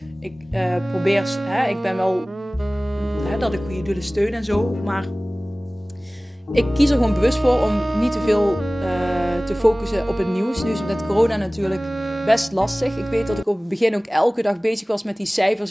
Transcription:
Already playing: D#2 A#2 F3 D#4 G#4 C#5
0.51 A#2
0.59 C#4
1.59 A#3
2.26 A3
2.53 C#2
2.59 G#3
3.14 D#3 G#3
3.19 C#4 F#4
3.25 B4
4.51 F#2 F#3 A#3 C#4 E4 G4
6.48 D#3 G#3
6.53 B1 C#4 F#4
6.58 D#4 A#4
8.21 A#3 D#4 A#4
8.53 F#1
8.60 C#4
9.60 A#3
10.24 muted upright bass stroke
10.56 D#2 F3 A#3 C#4 D#4 G4
10.62 D#4
11.63 C#4
12.60 A#1 C4
12.66 C#4
13.28 C#4 D#4 F4 G4

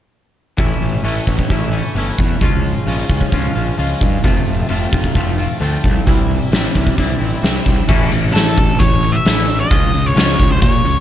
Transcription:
0.57 A1 A2 E3 A3 C#4 E4, kick, open hi-hat
0.81 A1, open hi-hat
1.03 A1 A2 E3 A3 C#4 E4, open hi-hat
1.26 A1 A3 C#4 E4, kick, open hi-hat
1.39 kick
1.49 A1 E3 A3 C#4 E4, kick, open hi-hat
1.72 A3 C#4 E4, open hi-hat
1.95 G1 E3 A3 C#4 E4, open hi-hat
2.18 E2, kick, open hi-hat
2.41 C#2 C#3 F3 G#3 C#4 F4, kick, open hi-hat
2.65 open hi-hat
2.86 A#1 C#3 F3 G#3 C#4 F4, open hi-hat
3.08 C#2 G#3 C#4 F4, kick, open hi-hat
3.21 kick
3.31 C#2 F3 G#3 C#4 F4, kick, open hi-hat
3.55 A#1 G#3 C#4 F4, open hi-hat
3.77 C#2 F3 G#3 C#4 F4, open hi-hat
4.01 G2, kick, open hi-hat
4.23 F1 F2 C3 F3 A3 C4 F4, kick, open hi-hat
4.46 F1, open hi-hat
4.68 F1 F2 C3 F3 A3 C4 F4, open hi-hat
4.92 F1 F3 A3 C4 F4, kick, open hi-hat
5.04 kick
5.14 F1 F3 A3 C4 F4, kick, open hi-hat
5.37 F3 A3 C4 F4, open hi-hat
5.60 D2 F3 A3 C4 F4, open hi-hat
5.84 C2, kick, open hi-hat
6.06 C2 C3 E3 G3 C4 E4, kick, open hi-hat
6.31 open hi-hat
6.52 A1 C3 E3 G3 C4 E4, snare, open hi-hat
6.75 C2 G3 C4 E4, kick, open hi-hat
6.87 kick
6.97 C2 E3 G3 C4 E4, kick, open hi-hat
7.19 A1 G3 C4 E4, open hi-hat
7.41 C2 E3 G3 C4 E4, snare, open hi-hat
7.66 C2, kick, snare, open hi-hat
7.88 A1 E3 A3 C#4 E4, kick, crash
8.11 A1, closed hi-hat
8.34 A1 E3 A3 C#4 E4 A4, snare, closed hi-hat
8.58 A1, muted clean electric guitar stroke, kick, closed hi-hat
8.79 A1 C#5, muted clean electric guitar stroke, kick, closed hi-hat
9.02 muted clean electric guitar stroke, closed hi-hat
9.12 E5
9.25 A1 E3 A3 C#4 E4, snare, closed hi-hat
9.48 muted clean electric guitar stroke, closed hi-hat
9.60 D#5
9.71 C#2 F3 G#3 C#4 F4, kick, closed hi-hat
9.94 C#2, closed hi-hat
10.06 C#5
10.16 C#2 F3 G#3 C#4 F4 C#5, snare, closed hi-hat
10.38 C#2, muted clean electric guitar stroke, kick, closed hi-hat
10.52 C5
10.62 A#2 C#5, muted clean electric guitar stroke, kick, closed hi-hat
10.84 C#2, muted clean electric guitar stroke, closed hi-hat

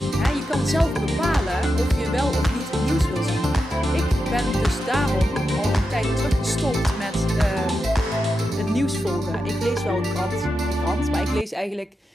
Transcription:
Already playing: C4 C5
0.12 G1 F3 A#3 D4 G4, closed hi-hat, tambourine
0.25 F4, kick, clap, closed hi-hat, tambourine
0.41 closed hi-hat, tambourine
0.52 G1 F3 A#3 D4 G4, cross-stick, open hi-hat
0.68 G4, closed hi-hat, tambourine
0.79 F3 A#3 D4 G4 A#4, kick, closed hi-hat, tambourine
0.95 D2 G5, cross-stick, closed hi-hat, tambourine
1.08 A#4, open hi-hat
1.23 G1 F3 A#3 D4 G4, closed hi-hat, tambourine
1.35 F4, kick, clap, closed hi-hat, tambourine
1.50 D2 A4, closed hi-hat, tambourine
1.63 F3 C4 D4 A4, open hi-hat
1.78 D4, closed hi-hat, tambourine
1.90 D2 F3 C4 D4 A4, kick, closed hi-hat, tambourine
2.05 D4, closed hi-hat, tambourine
2.18 open hi-hat
2.33 D2 F3 C4 D4 A4, closed hi-hat, tambourine
2.45 C4, kick, clap, closed hi-hat, tambourine
2.60 closed hi-hat, tambourine
2.72 D2 F3 C4 D4 A4, open hi-hat
2.88 D4, closed hi-hat, tambourine
3.00 F3 C4 D4 F4 A4, kick, closed hi-hat, tambourine
3.16 A1 D5, closed hi-hat, tambourine
3.28 F4, open hi-hat
3.43 D2 F3 C4 D4 A4, closed hi-hat, tambourine
3.55 C4, kick, clap, closed hi-hat, tambourine
3.70 D2 E4, closed hi-hat, tambourine
3.83 F3 C4 D4 A4, open hi-hat
3.99 D4, closed hi-hat, tambourine
4.10 G1 F3 A#3 D4 G4, kick, closed hi-hat, tambourine
4.26 G4, closed hi-hat, tambourine
4.39 open hi-hat
4.53 G1 F3 A#3 D4 G4, closed hi-hat, tambourine
4.66 F4, kick, clap, closed hi-hat, tambourine
4.81 closed hi-hat, tambourine
4.93 G1 F3 A#3 D4 G4, cross-stick, open hi-hat
5.08 G4, closed hi-hat, tambourine
5.21 F3 A#3 D4 G4 A#4, kick, closed hi-hat, tambourine
5.36 D2 G5, cross-stick, closed hi-hat, tambourine
5.48 A#4, open hi-hat
5.64 G1 F3 A#3 D4 G4, closed hi-hat, tambourine
5.75 F4, kick, clap, closed hi-hat, tambourine
5.90 A1 A4, closed hi-hat, tambourine
6.03 E3 A3 C4 G4 A4, open hi-hat
6.19 A4, closed hi-hat, tambourine
6.31 A1 E3 A3 C4 G4, kick, closed hi-hat, tambourine
6.46 A4, closed hi-hat, tambourine
6.58 open hi-hat
6.74 A1 E3 A3 C4 G4 A4, closed hi-hat, tambourine
6.86 G4, kick, clap, closed hi-hat, tambourine
7.01 closed hi-hat, tambourine
7.14 A1 E3 A3 C4 G4, open hi-hat
7.29 A4, closed hi-hat, tambourine
7.41 E3 A3 C4 G4 C5, kick, clap, closed hi-hat, tambourine
7.56 E2 A5, closed hi-hat, tambourine
7.69 A5, open hi-hat
7.84 A1 E5, closed hi-hat, tambourine
7.96 E3 A3 C4 G4 A4, kick, clap, closed hi-hat, tambourine
8.11 A1 E5, closed hi-hat, tambourine
8.24 E5, open hi-hat
8.39 A4, closed hi-hat, tambourine
8.50 G1 F3 A#3 D4 G4 D5, tambourine
8.67 G4, tambourine
8.79 G4
8.94 G4, tambourine
9.07 F4, tambourine
9.22 tambourine
9.34 cross-stick
9.49 G4, tambourine
9.61 A#4, tambourine
9.77 G5, cross-stick, tambourine
9.89 F4 A#4
10.04 G4, tambourine
10.16 F4, tambourine
10.30 A4, tambourine
10.43 D2 D3 A3 C4 D4 F4
10.59 D4, tambourine
10.71 tambourine
10.87 D4, tambourine
10.99 D4
11.14 D4, tambourine
11.26 C4, tambourine

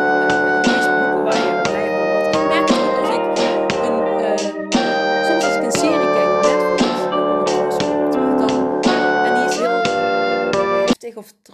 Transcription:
Already playing: D2 F#3 D4 C5 F#5
0.30 kick, closed hi-hat
0.63 D2 F#5, snare, closed hi-hat
1.28 E5, closed hi-hat
1.34 F5, snare
1.64 D#2 G3 D#4 D#5, kick, closed hi-hat
1.69 D#5
2.33 D#3 C#5, kick, closed hi-hat
2.67 D#2 C5, snare, closed hi-hat
3.03 F4 A#4
3.36 D#2 F4 A#4, snare, closed hi-hat
3.70 D#2 G4 C5, kick, closed hi-hat
4.06 G4
4.38 closed hi-hat
4.72 D#2, snare, closed hi-hat
4.76 G5
5.41 F5, closed hi-hat
5.73 D2 F#3 D4 C5, kick, closed hi-hat
5.79 D5
6.43 D3, closed hi-hat
6.48 C5
6.78 D2, snare, closed hi-hat
6.84 A4
7.12 D5
7.46 D2 F#4, closed hi-hat
7.80 D2 D4, kick, closed hi-hat
8.14 C4
8.49 kick, closed hi-hat
8.83 D2, snare, closed hi-hat
8.88 C#5 D#5 F#5
9.51 closed hi-hat
9.58 F5
9.82 G2 F3 A#3 A5, kick, closed hi-hat
10.53 G3, kick, closed hi-hat
10.58 D5
10.87 G2, snare, closed hi-hat

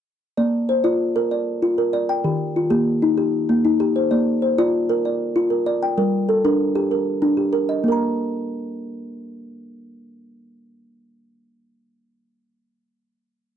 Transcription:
0.37 A#3 D5
0.69 C5
0.84 F4 D5
1.16 A#4
1.31 D5
1.62 F4
1.78 A#4
1.93 D5
2.09 G5
2.24 D#3 G4
2.56 F4
2.70 A#3 G4
3.02 D#4
3.18 G4
3.49 A#3
3.65 D#4
3.80 G4
3.96 C5
4.11 A#3 D5
4.42 C5
4.58 F4 D5
4.89 A#4
5.05 D5
5.36 F4
5.50 A#4
5.66 D5
5.83 G5
5.98 G3 A#4
6.29 A4
6.45 D4 A#4
6.76 G4
6.91 A#4
7.22 D4
7.37 G4
7.53 A#4
7.69 D#5
7.84 A#3
7.88 A#4 A#5

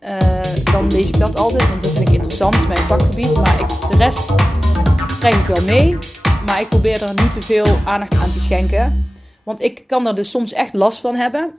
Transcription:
0.21 C2, kick, closed hi-hat
0.44 D#3, open hi-hat
0.56 G1 C3, closed hi-hat
0.67 A#2, kick, clap, closed hi-hat
0.80 A#1 C2
0.91 A#1 C2, open hi-hat
1.03 G1 D2, closed hi-hat
1.14 C2, kick, closed hi-hat
1.26 C2, closed hi-hat
1.37 C2, open hi-hat
1.49 D2, closed hi-hat
1.60 C2, kick, clap, closed hi-hat
1.73 closed hi-hat
1.84 D#3, open hi-hat
1.96 C3, closed hi-hat
2.07 A#2, kick, closed hi-hat
2.19 C2
2.30 C2, open hi-hat
2.43 G1 D2, closed hi-hat
2.53 C2, kick, clap, closed hi-hat
2.66 A#1 C2
2.77 A#1 C2, clap, open hi-hat
2.89 G1 D2, closed hi-hat
3.00 C2, kick, closed hi-hat
3.12 closed hi-hat
3.23 D#3, open hi-hat
3.35 C2 C3, closed hi-hat
3.46 A#2, kick, clap, closed hi-hat
3.59 C2, closed hi-hat
3.70 C2, open hi-hat
3.82 D2, closed hi-hat
3.93 F2, kick, closed hi-hat
4.05 F2
4.16 F2, open hi-hat
4.29 F1 G2, closed hi-hat
4.39 F2, kick, clap, closed hi-hat
4.52 D#2
4.63 D#2 G#3, open hi-hat
4.75 C2 F3, closed hi-hat
4.86 F2 D#3, kick, closed hi-hat
4.98 F2, closed hi-hat
5.09 F2, open hi-hat
5.22 G2, closed hi-hat
5.32 F2, kick, clap, closed hi-hat
5.45 F2, closed hi-hat
5.56 F2, open hi-hat
5.68 G2, closed hi-hat
5.79 kick, closed hi-hat
6.02 open hi-hat
6.15 closed hi-hat
6.25 kick, clap, closed hi-hat
6.49 clap, open hi-hat
6.61 closed hi-hat
6.72 kick, closed hi-hat
6.84 closed hi-hat
6.95 open hi-hat
7.08 closed hi-hat
7.19 kick, clap, closed hi-hat
7.31 closed hi-hat
7.42 open hi-hat
7.54 closed hi-hat
7.65 C2, kick, snare
8.12 C2, kick, crash

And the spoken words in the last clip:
uh, dan lees ik dat altijd, want dat vind ik interessant, mijn vakgebied. Maar ik, de rest krijg ik wel mee, maar ik probeer er niet te veel aandacht aan te schenken. Want ik kan er dus soms echt last van hebben.